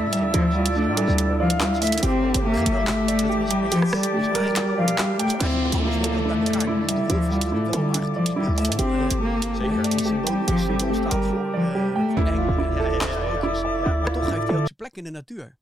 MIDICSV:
0, 0, Header, 1, 10, 480
1, 0, Start_track
1, 0, Key_signature, -1, "minor"
1, 0, Tempo, 422535
1, 383, Time_signature, 4, 2, 24, 8
1, 16671, End_track
2, 0, Start_track
2, 0, Title_t, "Flute section"
2, 0, Program_c, 0, 73
2, 0, Note_on_c, 0, 74, 76
2, 0, Note_on_c, 0, 81, 73
2, 0, Note_on_c, 0, 88, 88
2, 2026, Note_off_c, 0, 81, 0
2, 2039, Note_off_c, 0, 74, 0
2, 2265, Note_off_c, 0, 88, 0
2, 2302, Note_on_c, 0, 67, 81
2, 2302, Note_on_c, 0, 79, 74
2, 2302, Note_on_c, 0, 81, 75
2, 2302, Note_on_c, 0, 86, 88
2, 6104, Note_off_c, 0, 67, 0
2, 6104, Note_off_c, 0, 79, 0
2, 6104, Note_off_c, 0, 81, 0
2, 6104, Note_off_c, 0, 86, 0
2, 6143, Note_on_c, 0, 69, 74
2, 6143, Note_on_c, 0, 74, 66
2, 6143, Note_on_c, 0, 76, 67
2, 6144, Note_on_c, 0, 86, 84
2, 9944, Note_off_c, 0, 74, 0
2, 9944, Note_off_c, 0, 76, 0
2, 9945, Note_off_c, 0, 69, 0
2, 9984, Note_on_c, 0, 67, 76
2, 9984, Note_on_c, 0, 81, 69
2, 9985, Note_on_c, 0, 79, 70
2, 13479, Note_off_c, 0, 86, 0
2, 13507, Note_off_c, 0, 81, 0
2, 13539, Note_off_c, 0, 79, 0
2, 13548, Note_off_c, 0, 67, 0
2, 13818, Note_on_c, 0, 74, 72
2, 13819, Note_on_c, 0, 76, 71
2, 13820, Note_on_c, 0, 69, 74
2, 13820, Note_on_c, 0, 86, 83
2, 16671, Note_off_c, 0, 69, 0
2, 16671, Note_off_c, 0, 74, 0
2, 16671, Note_off_c, 0, 76, 0
2, 16671, Note_off_c, 0, 86, 0
2, 16671, End_track
3, 0, Start_track
3, 0, Title_t, "Flute"
3, 0, Program_c, 1, 73
3, 0, Note_on_c, 1, 76, 96
3, 336, Note_off_c, 1, 76, 0
3, 625, Note_on_c, 1, 74, 81
3, 1538, Note_off_c, 1, 74, 0
3, 1585, Note_on_c, 1, 77, 90
3, 2035, Note_off_c, 1, 77, 0
3, 2062, Note_on_c, 1, 76, 96
3, 2290, Note_off_c, 1, 76, 0
3, 2782, Note_on_c, 1, 76, 93
3, 4177, Note_off_c, 1, 76, 0
3, 4463, Note_on_c, 1, 74, 85
3, 5377, Note_off_c, 1, 74, 0
3, 5423, Note_on_c, 1, 77, 94
3, 5874, Note_off_c, 1, 77, 0
3, 5904, Note_on_c, 1, 79, 80
3, 6131, Note_off_c, 1, 79, 0
3, 16671, End_track
4, 0, Start_track
4, 0, Title_t, "Grand piano"
4, 0, Program_c, 2, 0
4, 0, Control_c, 2, 64, 127
4, 0, Note_on_c, 2, 64, 92
4, 0, Note_on_c, 2, 65, 76
4, 0, Note_on_c, 2, 69, 101
4, 0, Note_on_c, 2, 74, 81
4, 144, Note_on_c, 2, 76, 86
4, 371, Note_off_c, 2, 64, 0
4, 380, Note_off_c, 2, 69, 0
4, 388, Note_on_c, 2, 64, 96
4, 626, Note_off_c, 2, 65, 0
4, 626, Note_on_c, 2, 65, 79
4, 860, Note_on_c, 2, 62, 78
4, 864, Note_off_c, 2, 74, 0
4, 1098, Note_on_c, 2, 69, 98
4, 1343, Note_off_c, 2, 76, 0
4, 1585, Note_off_c, 2, 64, 0
4, 1588, Note_on_c, 2, 74, 82
4, 1819, Note_on_c, 2, 64, 96
4, 1824, Note_off_c, 2, 65, 0
4, 2061, Note_off_c, 2, 62, 0
4, 2064, Note_on_c, 2, 76, 86
4, 2300, Note_off_c, 2, 69, 0
4, 2301, Note_off_c, 2, 64, 0
4, 2303, Note_off_c, 2, 76, 0
4, 2305, Note_on_c, 2, 67, 91
4, 2306, Note_off_c, 2, 74, 0
4, 2320, Control_c, 2, 64, 0
4, 2490, Control_c, 2, 64, 127
4, 2541, Note_on_c, 2, 69, 78
4, 2762, Note_off_c, 2, 67, 0
4, 2779, Note_on_c, 2, 67, 74
4, 3247, Note_off_c, 2, 67, 0
4, 3265, Note_on_c, 2, 67, 75
4, 3498, Note_on_c, 2, 74, 79
4, 3723, Note_off_c, 2, 67, 0
4, 3740, Note_on_c, 2, 67, 92
4, 3742, Note_off_c, 2, 69, 0
4, 3982, Note_on_c, 2, 79, 89
4, 4205, Note_off_c, 2, 67, 0
4, 4222, Note_on_c, 2, 67, 102
4, 4462, Note_on_c, 2, 69, 80
4, 4685, Note_off_c, 2, 67, 0
4, 4700, Note_off_c, 2, 74, 0
4, 4702, Note_on_c, 2, 67, 75
4, 4940, Note_on_c, 2, 70, 110
4, 5175, Note_off_c, 2, 67, 0
4, 5182, Note_off_c, 2, 79, 0
4, 5192, Note_on_c, 2, 67, 79
4, 5425, Note_on_c, 2, 74, 80
4, 5648, Note_off_c, 2, 67, 0
4, 5662, Note_off_c, 2, 69, 0
4, 5665, Note_on_c, 2, 67, 91
4, 5901, Note_on_c, 2, 79, 90
4, 6141, Note_off_c, 2, 70, 0
4, 6142, Note_off_c, 2, 79, 0
4, 6144, Note_off_c, 2, 67, 0
4, 6144, Note_off_c, 2, 74, 0
4, 6145, Note_on_c, 2, 64, 90
4, 6158, Control_c, 2, 64, 0
4, 6342, Control_c, 2, 64, 127
4, 6383, Note_on_c, 2, 65, 67
4, 6599, Note_off_c, 2, 64, 0
4, 6616, Note_on_c, 2, 64, 68
4, 6858, Note_on_c, 2, 69, 98
4, 7087, Note_off_c, 2, 64, 0
4, 7104, Note_on_c, 2, 64, 66
4, 7344, Note_on_c, 2, 74, 77
4, 7562, Note_off_c, 2, 64, 0
4, 7580, Note_on_c, 2, 64, 87
4, 7583, Note_off_c, 2, 65, 0
4, 7823, Note_on_c, 2, 76, 79
4, 8050, Note_off_c, 2, 64, 0
4, 8060, Note_off_c, 2, 69, 0
4, 8067, Note_on_c, 2, 64, 94
4, 8307, Note_on_c, 2, 65, 76
4, 8525, Note_off_c, 2, 64, 0
4, 8542, Note_on_c, 2, 64, 72
4, 8543, Note_off_c, 2, 74, 0
4, 8780, Note_on_c, 2, 69, 91
4, 9009, Note_off_c, 2, 64, 0
4, 9023, Note_off_c, 2, 76, 0
4, 9026, Note_on_c, 2, 64, 66
4, 9271, Note_on_c, 2, 74, 78
4, 9483, Note_off_c, 2, 64, 0
4, 9500, Note_on_c, 2, 64, 88
4, 9505, Note_off_c, 2, 65, 0
4, 9745, Note_on_c, 2, 76, 80
4, 9981, Note_off_c, 2, 64, 0
4, 9981, Note_off_c, 2, 69, 0
4, 9984, Note_off_c, 2, 76, 0
4, 9985, Note_on_c, 2, 67, 88
4, 9987, Note_off_c, 2, 74, 0
4, 9999, Control_c, 2, 64, 0
4, 10195, Control_c, 2, 64, 127
4, 10221, Note_on_c, 2, 69, 71
4, 10444, Note_off_c, 2, 67, 0
4, 10461, Note_on_c, 2, 67, 66
4, 10929, Note_off_c, 2, 67, 0
4, 10947, Note_on_c, 2, 67, 68
4, 11179, Note_on_c, 2, 74, 72
4, 11405, Note_off_c, 2, 67, 0
4, 11422, Note_off_c, 2, 69, 0
4, 11422, Note_on_c, 2, 67, 86
4, 11664, Note_on_c, 2, 79, 85
4, 11885, Note_off_c, 2, 67, 0
4, 11902, Note_on_c, 2, 67, 101
4, 12142, Note_on_c, 2, 69, 75
4, 12365, Note_off_c, 2, 67, 0
4, 12381, Note_off_c, 2, 74, 0
4, 12382, Note_on_c, 2, 67, 73
4, 12619, Note_on_c, 2, 70, 102
4, 12852, Note_off_c, 2, 67, 0
4, 12863, Note_off_c, 2, 79, 0
4, 12869, Note_on_c, 2, 67, 74
4, 13104, Note_on_c, 2, 74, 78
4, 13329, Note_off_c, 2, 67, 0
4, 13342, Note_off_c, 2, 69, 0
4, 13346, Note_on_c, 2, 67, 86
4, 13582, Note_on_c, 2, 79, 86
4, 13821, Note_off_c, 2, 70, 0
4, 13822, Note_off_c, 2, 79, 0
4, 13823, Note_off_c, 2, 74, 0
4, 13824, Note_off_c, 2, 67, 0
4, 13824, Note_on_c, 2, 64, 95
4, 13837, Control_c, 2, 64, 0
4, 14059, Control_c, 2, 64, 127
4, 14061, Note_on_c, 2, 65, 74
4, 14278, Note_off_c, 2, 64, 0
4, 14295, Note_on_c, 2, 64, 73
4, 14538, Note_on_c, 2, 69, 99
4, 14765, Note_off_c, 2, 64, 0
4, 14782, Note_on_c, 2, 64, 71
4, 15024, Note_on_c, 2, 74, 81
4, 15241, Note_off_c, 2, 64, 0
4, 15258, Note_on_c, 2, 64, 89
4, 15262, Note_off_c, 2, 65, 0
4, 15503, Note_on_c, 2, 76, 82
4, 15730, Note_off_c, 2, 64, 0
4, 15740, Note_off_c, 2, 69, 0
4, 15747, Note_on_c, 2, 64, 96
4, 15986, Note_on_c, 2, 65, 80
4, 16204, Note_off_c, 2, 64, 0
4, 16221, Note_on_c, 2, 64, 74
4, 16223, Note_off_c, 2, 74, 0
4, 16459, Note_on_c, 2, 69, 94
4, 16671, Note_off_c, 2, 64, 0
4, 16671, Note_off_c, 2, 65, 0
4, 16671, Note_off_c, 2, 69, 0
4, 16671, Note_off_c, 2, 76, 0
4, 16671, End_track
5, 0, Start_track
5, 0, Title_t, "Cello"
5, 0, Program_c, 3, 42
5, 144, Note_on_c, 3, 55, 88
5, 325, Note_off_c, 3, 55, 0
5, 384, Note_on_c, 3, 53, 117
5, 565, Note_off_c, 3, 53, 0
5, 626, Note_on_c, 3, 55, 86
5, 806, Note_off_c, 3, 55, 0
5, 862, Note_on_c, 3, 57, 85
5, 1044, Note_off_c, 3, 57, 0
5, 1105, Note_on_c, 3, 55, 86
5, 1285, Note_off_c, 3, 55, 0
5, 1585, Note_on_c, 3, 53, 92
5, 1765, Note_off_c, 3, 53, 0
5, 1822, Note_on_c, 3, 55, 84
5, 2003, Note_off_c, 3, 55, 0
5, 2065, Note_on_c, 3, 57, 77
5, 2245, Note_off_c, 3, 57, 0
5, 2304, Note_on_c, 3, 60, 102
5, 2754, Note_off_c, 3, 60, 0
5, 2786, Note_on_c, 3, 58, 88
5, 3236, Note_off_c, 3, 58, 0
5, 3262, Note_on_c, 3, 57, 101
5, 3939, Note_off_c, 3, 57, 0
5, 3984, Note_on_c, 3, 55, 83
5, 4165, Note_off_c, 3, 55, 0
5, 4223, Note_on_c, 3, 53, 115
5, 4404, Note_off_c, 3, 53, 0
5, 4461, Note_on_c, 3, 55, 82
5, 4643, Note_off_c, 3, 55, 0
5, 4700, Note_on_c, 3, 57, 83
5, 4882, Note_off_c, 3, 57, 0
5, 4945, Note_on_c, 3, 55, 82
5, 5125, Note_off_c, 3, 55, 0
5, 5422, Note_on_c, 3, 53, 82
5, 5603, Note_off_c, 3, 53, 0
5, 5663, Note_on_c, 3, 55, 82
5, 5844, Note_off_c, 3, 55, 0
5, 5904, Note_on_c, 3, 57, 88
5, 6085, Note_off_c, 3, 57, 0
5, 6142, Note_on_c, 3, 60, 98
5, 6594, Note_off_c, 3, 60, 0
5, 6625, Note_on_c, 3, 58, 77
5, 7075, Note_off_c, 3, 58, 0
5, 7100, Note_on_c, 3, 57, 96
5, 7778, Note_off_c, 3, 57, 0
5, 7820, Note_on_c, 3, 55, 80
5, 8002, Note_off_c, 3, 55, 0
5, 8064, Note_on_c, 3, 53, 108
5, 8245, Note_off_c, 3, 53, 0
5, 8307, Note_on_c, 3, 55, 79
5, 8487, Note_off_c, 3, 55, 0
5, 8545, Note_on_c, 3, 57, 74
5, 8725, Note_off_c, 3, 57, 0
5, 8789, Note_on_c, 3, 55, 80
5, 8968, Note_off_c, 3, 55, 0
5, 9263, Note_on_c, 3, 53, 84
5, 9444, Note_off_c, 3, 53, 0
5, 9503, Note_on_c, 3, 55, 82
5, 9684, Note_off_c, 3, 55, 0
5, 9745, Note_on_c, 3, 57, 74
5, 9925, Note_off_c, 3, 57, 0
5, 9982, Note_on_c, 3, 60, 98
5, 10434, Note_off_c, 3, 60, 0
5, 10467, Note_on_c, 3, 58, 84
5, 10916, Note_off_c, 3, 58, 0
5, 10943, Note_on_c, 3, 57, 94
5, 11620, Note_off_c, 3, 57, 0
5, 11662, Note_on_c, 3, 55, 79
5, 11843, Note_off_c, 3, 55, 0
5, 11902, Note_on_c, 3, 53, 111
5, 12083, Note_off_c, 3, 53, 0
5, 12141, Note_on_c, 3, 55, 81
5, 12323, Note_off_c, 3, 55, 0
5, 12381, Note_on_c, 3, 57, 78
5, 12562, Note_off_c, 3, 57, 0
5, 12622, Note_on_c, 3, 55, 79
5, 12803, Note_off_c, 3, 55, 0
5, 13104, Note_on_c, 3, 53, 80
5, 13285, Note_off_c, 3, 53, 0
5, 13345, Note_on_c, 3, 55, 84
5, 13525, Note_off_c, 3, 55, 0
5, 13588, Note_on_c, 3, 57, 83
5, 13767, Note_off_c, 3, 57, 0
5, 16671, End_track
6, 0, Start_track
6, 0, Title_t, "808-style bass"
6, 0, Program_c, 4, 38
6, 25, Note_on_c, 4, 45, 99
6, 206, Note_on_c, 4, 38, 103
6, 223, Note_off_c, 4, 45, 0
6, 376, Note_off_c, 4, 38, 0
6, 386, Note_on_c, 4, 38, 108
6, 986, Note_on_c, 4, 45, 105
6, 1003, Note_off_c, 4, 38, 0
6, 1212, Note_off_c, 4, 45, 0
6, 1225, Note_on_c, 4, 38, 105
6, 2260, Note_off_c, 4, 38, 0
6, 2304, Note_on_c, 4, 31, 109
6, 2649, Note_off_c, 4, 31, 0
6, 2665, Note_on_c, 4, 31, 110
6, 2905, Note_on_c, 4, 43, 101
6, 2922, Note_off_c, 4, 31, 0
6, 3018, Note_off_c, 4, 43, 0
6, 3024, Note_on_c, 4, 31, 105
6, 4103, Note_on_c, 4, 34, 99
6, 4120, Note_off_c, 4, 31, 0
6, 4223, Note_off_c, 4, 34, 0
6, 6142, Note_on_c, 4, 38, 109
6, 6488, Note_off_c, 4, 38, 0
6, 6501, Note_on_c, 4, 38, 101
6, 7223, Note_on_c, 4, 41, 99
6, 7240, Note_off_c, 4, 38, 0
6, 7907, Note_off_c, 4, 41, 0
6, 8061, Note_on_c, 4, 38, 104
6, 8542, Note_on_c, 4, 45, 101
6, 8559, Note_off_c, 4, 38, 0
6, 8770, Note_off_c, 4, 45, 0
6, 8785, Note_on_c, 4, 50, 104
6, 9244, Note_off_c, 4, 50, 0
6, 9624, Note_on_c, 4, 38, 100
6, 9863, Note_on_c, 4, 45, 95
6, 9880, Note_off_c, 4, 38, 0
6, 9977, Note_off_c, 4, 45, 0
6, 9983, Note_on_c, 4, 31, 111
6, 10328, Note_off_c, 4, 31, 0
6, 10343, Note_on_c, 4, 31, 103
6, 11064, Note_on_c, 4, 43, 98
6, 11081, Note_off_c, 4, 31, 0
6, 11423, Note_on_c, 4, 31, 101
6, 11440, Note_off_c, 4, 43, 0
6, 11765, Note_off_c, 4, 31, 0
6, 11903, Note_on_c, 4, 31, 109
6, 12594, Note_off_c, 4, 31, 0
6, 12622, Note_on_c, 4, 31, 99
6, 12853, Note_off_c, 4, 31, 0
6, 13823, Note_on_c, 4, 38, 110
6, 14169, Note_off_c, 4, 38, 0
6, 14183, Note_on_c, 4, 38, 102
6, 14903, Note_on_c, 4, 41, 100
6, 14920, Note_off_c, 4, 38, 0
6, 15587, Note_off_c, 4, 41, 0
6, 15744, Note_on_c, 4, 38, 103
6, 16223, Note_on_c, 4, 45, 103
6, 16240, Note_off_c, 4, 38, 0
6, 16451, Note_off_c, 4, 45, 0
6, 16463, Note_on_c, 4, 50, 102
6, 16671, Note_off_c, 4, 50, 0
6, 16671, End_track
7, 0, Start_track
7, 0, Title_t, "Downlifter"
7, 0, Program_c, 5, 103
7, 6142, Note_on_c, 5, 60, 87
7, 9982, Note_off_c, 5, 60, 0
7, 16671, End_track
8, 0, Start_track
8, 0, Title_t, "Impact"
8, 0, Program_c, 6, 103
8, 13822, Note_on_c, 6, 60, 86
8, 15742, Note_off_c, 6, 60, 0
8, 16671, End_track
9, 0, Start_track
9, 0, Title_t, "Swell"
9, 0, Program_c, 7, 103
9, 9983, Note_on_c, 7, 60, 86
9, 12863, Note_off_c, 7, 60, 0
9, 16671, End_track
10, 0, Start_track
10, 0, Title_t, "Drums"
10, 144, Note_on_c, 9, 42, 84
10, 258, Note_off_c, 9, 42, 0
10, 385, Note_on_c, 9, 42, 75
10, 498, Note_off_c, 9, 42, 0
10, 745, Note_on_c, 9, 42, 76
10, 859, Note_off_c, 9, 42, 0
10, 1105, Note_on_c, 9, 42, 84
10, 1218, Note_off_c, 9, 42, 0
10, 1345, Note_on_c, 9, 42, 93
10, 1458, Note_off_c, 9, 42, 0
10, 1704, Note_on_c, 9, 42, 77
10, 1818, Note_off_c, 9, 42, 0
10, 1824, Note_on_c, 9, 39, 117
10, 1937, Note_off_c, 9, 39, 0
10, 2065, Note_on_c, 9, 42, 51
10, 2065, Note_on_c, 9, 46, 64
10, 2124, Note_off_c, 9, 42, 0
10, 2124, Note_on_c, 9, 42, 61
10, 2179, Note_off_c, 9, 46, 0
10, 2185, Note_off_c, 9, 42, 0
10, 2185, Note_on_c, 9, 42, 76
10, 2245, Note_off_c, 9, 42, 0
10, 2245, Note_on_c, 9, 42, 87
10, 2303, Note_off_c, 9, 42, 0
10, 2303, Note_on_c, 9, 42, 76
10, 2417, Note_off_c, 9, 42, 0
10, 2663, Note_on_c, 9, 42, 76
10, 2776, Note_off_c, 9, 42, 0
10, 3023, Note_on_c, 9, 42, 86
10, 3137, Note_off_c, 9, 42, 0
10, 3263, Note_on_c, 9, 39, 117
10, 3376, Note_off_c, 9, 39, 0
10, 3503, Note_on_c, 9, 42, 68
10, 3616, Note_off_c, 9, 42, 0
10, 3623, Note_on_c, 9, 42, 79
10, 3736, Note_off_c, 9, 42, 0
10, 3982, Note_on_c, 9, 42, 88
10, 4096, Note_off_c, 9, 42, 0
10, 4223, Note_on_c, 9, 42, 78
10, 4336, Note_off_c, 9, 42, 0
10, 4343, Note_on_c, 9, 37, 71
10, 4457, Note_off_c, 9, 37, 0
10, 4462, Note_on_c, 9, 37, 100
10, 4576, Note_off_c, 9, 37, 0
10, 4582, Note_on_c, 9, 42, 76
10, 4695, Note_off_c, 9, 42, 0
10, 4942, Note_on_c, 9, 42, 86
10, 5056, Note_off_c, 9, 42, 0
10, 5181, Note_on_c, 9, 39, 70
10, 5181, Note_on_c, 9, 42, 91
10, 5295, Note_off_c, 9, 39, 0
10, 5295, Note_off_c, 9, 42, 0
10, 5542, Note_on_c, 9, 42, 79
10, 5655, Note_off_c, 9, 42, 0
10, 5660, Note_on_c, 9, 39, 115
10, 5774, Note_off_c, 9, 39, 0
10, 5901, Note_on_c, 9, 42, 68
10, 6015, Note_off_c, 9, 42, 0
10, 6021, Note_on_c, 9, 42, 71
10, 6134, Note_off_c, 9, 42, 0
10, 6140, Note_on_c, 9, 42, 71
10, 6253, Note_off_c, 9, 42, 0
10, 6502, Note_on_c, 9, 42, 71
10, 6616, Note_off_c, 9, 42, 0
10, 6862, Note_on_c, 9, 42, 77
10, 6976, Note_off_c, 9, 42, 0
10, 7342, Note_on_c, 9, 42, 39
10, 7423, Note_off_c, 9, 42, 0
10, 7423, Note_on_c, 9, 42, 54
10, 7503, Note_off_c, 9, 42, 0
10, 7503, Note_on_c, 9, 42, 67
10, 7616, Note_off_c, 9, 42, 0
10, 7822, Note_on_c, 9, 42, 84
10, 7936, Note_off_c, 9, 42, 0
10, 8062, Note_on_c, 9, 42, 71
10, 8175, Note_off_c, 9, 42, 0
10, 8422, Note_on_c, 9, 42, 73
10, 8536, Note_off_c, 9, 42, 0
10, 8783, Note_on_c, 9, 42, 81
10, 8897, Note_off_c, 9, 42, 0
10, 9023, Note_on_c, 9, 42, 84
10, 9136, Note_off_c, 9, 42, 0
10, 9383, Note_on_c, 9, 42, 76
10, 9497, Note_off_c, 9, 42, 0
10, 9744, Note_on_c, 9, 42, 46
10, 9823, Note_off_c, 9, 42, 0
10, 9823, Note_on_c, 9, 42, 63
10, 9903, Note_off_c, 9, 42, 0
10, 9903, Note_on_c, 9, 42, 84
10, 9983, Note_off_c, 9, 42, 0
10, 9983, Note_on_c, 9, 42, 72
10, 10097, Note_off_c, 9, 42, 0
10, 10343, Note_on_c, 9, 42, 73
10, 10457, Note_off_c, 9, 42, 0
10, 10703, Note_on_c, 9, 42, 77
10, 10816, Note_off_c, 9, 42, 0
10, 11182, Note_on_c, 9, 42, 39
10, 11262, Note_off_c, 9, 42, 0
10, 11262, Note_on_c, 9, 42, 53
10, 11343, Note_off_c, 9, 42, 0
10, 11343, Note_on_c, 9, 42, 64
10, 11456, Note_off_c, 9, 42, 0
10, 11663, Note_on_c, 9, 42, 82
10, 11777, Note_off_c, 9, 42, 0
10, 11903, Note_on_c, 9, 42, 68
10, 12017, Note_off_c, 9, 42, 0
10, 12263, Note_on_c, 9, 42, 72
10, 12376, Note_off_c, 9, 42, 0
10, 12623, Note_on_c, 9, 42, 78
10, 12736, Note_off_c, 9, 42, 0
10, 14781, Note_on_c, 9, 39, 112
10, 14895, Note_off_c, 9, 39, 0
10, 15983, Note_on_c, 9, 37, 103
10, 16096, Note_off_c, 9, 37, 0
10, 16671, End_track
0, 0, End_of_file